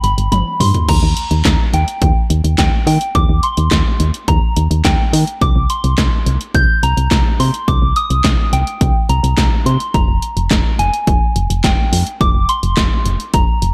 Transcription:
0.04 0.15 G1 loud
0.04 0.31 B5 loud
0.04 closed hi-hat medium
0.18 0.29 G1 loud
0.18 closed hi-hat medium
0.32 0.43 G1 loud
0.32 0.61 B5 loud
0.32 closed hi-hat medium
0.32 high tom medium
0.60 0.72 G2 loud
0.60 0.87 C6 loud
0.60 mid tom loud
0.60 open hi-hat medium
0.74 closed hi-hat medium
0.74 floor tom medium
0.89 1.00 D#2 loud
0.89 1.76 A#5 loud
0.89 kick loud
0.89 closed hi-hat medium
0.89 crash loud
1.03 1.14 D#2 loud
1.17 closed hi-hat medium
1.31 1.42 D#2 loud
1.31 closed hi-hat medium
1.45 1.57 D#2 loud
1.45 kick loud
1.45 snare loud
1.45 clap loud
1.45 closed hi-hat medium
1.74 1.85 D#2 loud
1.74 2.26 G5 medium
1.74 closed hi-hat medium
1.88 closed hi-hat medium
2.02 2.13 D#2 loud
2.02 kick loud
2.02 closed hi-hat medium
2.30 2.42 D#2 loud
2.30 closed hi-hat medium
2.44 2.56 D#2 medium
2.44 closed hi-hat medium
2.58 2.70 D#2 loud
2.58 2.86 G5 medium
2.58 kick loud
2.58 snare loud
2.58 clap medium
2.58 closed hi-hat medium
2.87 2.98 D#3 loud
2.87 3.16 G5 medium
2.87 open hi-hat medium
3.01 closed hi-hat medium
3.15 3.26 D#2 loud
3.15 3.41 D6 loud
3.15 kick loud
3.15 closed hi-hat medium
3.29 3.41 D#2 loud
3.43 3.96 C6 loud
3.43 closed hi-hat medium
3.57 3.69 D#2 loud
3.57 closed hi-hat medium
3.71 3.83 D#2 loud
3.71 kick loud
3.71 snare loud
3.71 clap medium
3.71 closed hi-hat medium
4.00 4.11 D#2 loud
4.00 closed hi-hat medium
4.14 closed hi-hat medium
4.28 4.40 D#2 loud
4.28 4.81 A#5 medium
4.28 kick loud
4.28 closed hi-hat medium
4.56 4.68 D#2 loud
4.56 closed hi-hat medium
4.71 4.82 D#2 loud
4.71 closed hi-hat medium
4.85 4.96 D#2 loud
4.85 5.37 G5 medium
4.85 kick loud
4.85 snare loud
4.85 clap medium
4.85 closed hi-hat medium
5.13 5.25 D#3 loud
5.13 open hi-hat medium
5.27 closed hi-hat medium
5.41 5.53 C2 loud
5.41 5.68 D6 loud
5.41 kick loud
5.41 closed hi-hat medium
5.56 5.67 C2 loud
5.70 6.23 C6 loud
5.70 closed hi-hat medium
5.84 5.95 C2 loud
5.84 closed hi-hat medium
5.98 6.09 C2 loud
5.98 kick loud
5.98 snare loud
5.98 clap loud
5.98 closed hi-hat medium
6.26 6.38 C2 loud
6.26 closed hi-hat medium
6.41 closed hi-hat medium
6.54 6.66 C2 loud
6.54 6.84 G6 loud
6.54 kick loud
6.54 closed hi-hat medium
6.83 6.94 C2 loud
6.83 7.41 A#5 loud
6.83 closed hi-hat medium
6.97 7.09 C2 loud
6.97 closed hi-hat medium
7.11 7.23 C2 loud
7.11 kick loud
7.11 snare loud
7.11 clap medium
7.11 closed hi-hat medium
7.40 7.51 C3 loud
7.40 7.69 C6 loud
7.40 open hi-hat medium
7.54 closed hi-hat medium
7.68 7.79 C2 loud
7.68 7.94 D6 loud
7.68 kick loud
7.68 closed hi-hat medium
7.82 7.94 C2 loud
7.96 8.55 D#6 loud
7.96 closed hi-hat medium
8.10 8.22 C2 medium
8.10 closed hi-hat medium
8.24 8.36 C2 loud
8.24 kick loud
8.24 snare loud
8.24 clap medium
8.24 closed hi-hat medium
8.53 8.64 C2 loud
8.53 9.11 G5 medium
8.53 closed hi-hat medium
8.67 closed hi-hat medium
8.81 8.93 C2 loud
8.81 kick loud
8.81 closed hi-hat medium
9.09 9.21 C2 loud
9.09 9.68 A#5 medium
9.09 closed hi-hat medium
9.23 9.35 C2 loud
9.23 closed hi-hat medium
9.38 9.49 C2 loud
9.38 kick loud
9.38 snare loud
9.38 clap medium
9.38 closed hi-hat medium
9.66 9.77 C3 loud
9.66 9.95 C6 medium
9.66 closed hi-hat medium
9.80 closed hi-hat medium
9.94 10.06 F1 loud
9.94 10.75 A#5 loud
9.94 kick loud
9.94 closed hi-hat medium
10.08 10.20 F1 loud
10.22 closed hi-hat medium
10.37 10.48 F1 loud
10.37 closed hi-hat medium
10.51 10.62 F1 loud
10.51 kick loud
10.51 snare loud
10.51 clap medium
10.51 closed hi-hat medium
10.79 10.91 F1 loud
10.79 11.32 G#5 medium
10.79 closed hi-hat medium
10.94 closed hi-hat medium
11.07 11.19 F1 loud
11.07 kick loud
11.07 closed hi-hat medium
11.36 11.47 F1 loud
11.36 closed hi-hat medium
11.50 11.61 F1 loud
11.50 closed hi-hat medium
11.64 11.75 F1 loud
11.64 12.17 G5 medium
11.64 kick loud
11.64 snare loud
11.64 clap medium
11.64 closed hi-hat medium
11.92 12.04 F2 loud
11.92 open hi-hat medium
12.07 closed hi-hat medium
12.21 12.32 F1 loud
12.21 12.50 D6 loud
12.21 kick loud
12.21 closed hi-hat medium
12.35 12.46 F1 loud
12.49 13.02 C6 loud
12.49 closed hi-hat medium
12.63 12.75 F1 loud
12.63 closed hi-hat medium
12.77 12.89 F1 loud
12.77 kick loud
12.77 snare loud
12.77 clap medium
12.77 closed hi-hat medium
13.06 13.17 F1 loud
13.06 closed hi-hat medium
13.20 closed hi-hat medium
13.34 13.45 F1 loud
13.34 13.74 A#5 medium
13.34 kick loud
13.34 closed hi-hat medium
13.62 13.74 F1 loud
13.62 closed hi-hat medium

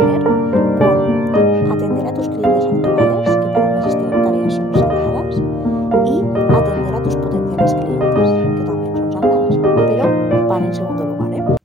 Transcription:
0.00 0.52 G2 medium
0.00 0.78 D3 soft
0.00 0.26 D4 medium
0.00 0.83 G4 medium
0.00 0.24 A#4 medium
0.00 0.81 D5 medium
0.26 1.06 A#3 soft
0.26 0.52 D4 medium
0.26 0.54 A#4 medium
0.53 1.32 G2 soft
0.53 0.79 D#4 soft
0.53 0.81 C5 medium
0.80 1.32 D3 medium
0.80 1.19 G4 medium
0.80 1.18 D5 medium
1.08 1.34 A#3 soft
1.34 2.95 G#2 medium
1.34 2.41 G#4 medium
1.34 2.47 D#5 medium
1.62 2.68 D#3 soft
1.90 2.43 C4 soft
2.18 2.97 D#4 soft
2.44 2.98 C4 soft
2.44 2.83 G#4 medium
2.44 2.82 F5 medium
2.72 2.99 D#3 soft
2.84 2.99 G4 medium
2.84 2.99 D#5 medium
2.98 4.72 A#2 medium
2.98 3.26 F4 medium
2.98 3.25 D5 medium
3.26 4.41 F3 soft
3.26 3.55 F4 medium
3.26 3.56 D5 medium
3.55 4.14 A#3 soft
3.55 3.77 A#4 medium
3.55 3.75 F5 medium
3.76 3.84 F5 soft
3.83 4.73 D4 soft
3.83 4.13 G4 soft
3.83 4.15 D#5 medium
4.12 4.74 A#3 soft
4.12 4.56 F4 medium
4.12 4.55 D5 medium
4.45 4.75 F3 soft
4.74 6.46 D#2 medium
4.74 4.83 G4 soft
4.74 4.82 D#5 medium
4.82 4.90 F5 medium
4.90 5.90 G4 medium
4.90 5.97 D#5 medium
5.06 6.18 A#2 soft
5.36 6.47 D#3 soft
5.65 6.48 A#3 soft
5.91 6.48 G3 soft
5.91 6.33 A#4 medium
5.91 6.36 F5 medium
6.21 6.49 A#2 soft
6.35 6.50 G4 medium
6.35 6.49 D#5 medium
6.49 8.11 D#2 medium
6.49 7.57 G4 medium
6.49 7.64 D#5 medium
6.77 7.85 C3 soft
7.05 8.12 D3 soft
7.32 8.13 G3 soft
7.58 8.14 D#3 medium
7.58 7.99 C5 medium
7.58 8.03 F5 medium
7.89 8.15 C3 soft
8.01 8.15 G4 medium
8.01 8.14 D#5 medium
8.16 9.73 G#2 medium
8.16 9.19 G#4 medium
8.16 9.26 D#5 medium
8.44 9.48 D#3 soft
8.69 9.74 G#3 soft
8.94 9.74 D#4 soft
9.22 9.75 C4 medium
9.22 9.61 G#4 medium
9.22 9.65 F5 medium
9.50 9.76 D#3 soft
9.64 9.77 G4 medium
9.64 9.76 D#5 medium
9.76 10.30 A#2 medium
9.76 10.03 A#4 medium
9.76 10.05 D#5 medium
10.03 10.31 F3 soft
10.03 10.31 D#4 medium
10.03 10.33 C5 medium
10.31 11.18 A#2 medium
10.31 11.16 F4 soft
10.31 11.15 D5 medium
10.60 11.46 F3 soft
10.89 11.47 D4 soft
11.19 11.48 A#2 soft
11.39 11.48 F5 soft
11.46 11.57 D#2 soft
11.46 11.57 G4 soft
11.46 11.57 D#5 soft

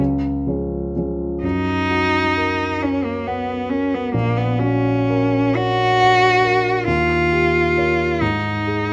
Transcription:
0.00 0.45 C#2 soft
0.47 0.92 F3 soft
0.47 0.92 G#3 soft
0.47 0.92 C#4 soft
0.96 1.40 F3 soft
0.96 1.40 G#3 soft
0.96 1.40 C#4 soft
1.43 4.10 F#2 soft
1.43 2.84 D#4 medium
1.91 2.63 F#4 soft
2.37 3.09 A#4 soft
2.82 3.06 C#4 medium
2.82 3.53 C#5 soft
3.04 3.28 A#3 medium
3.27 3.71 B3 medium
3.27 3.97 F#5 soft
3.69 3.96 C#4 medium
3.69 4.14 A#4 soft
3.94 4.14 B3 medium
4.14 6.83 A#1 soft
4.14 4.39 A#3 medium
4.37 4.61 B3 medium
4.59 5.57 C#4 medium
4.59 5.37 F#4 soft
5.10 5.84 A#4 soft
5.55 6.86 F#4 medium
5.55 6.26 C#5 soft
6.01 6.69 F#5 soft
6.44 6.87 A#4 soft
6.87 8.17 D#2 soft
6.87 8.22 F4 medium
7.32 8.03 G4 soft
7.77 8.18 A#4 soft
7.77 8.18 C#5 soft
8.21 8.92 G#2 soft
8.21 8.92 D#4 medium
8.66 8.92 G#4 soft

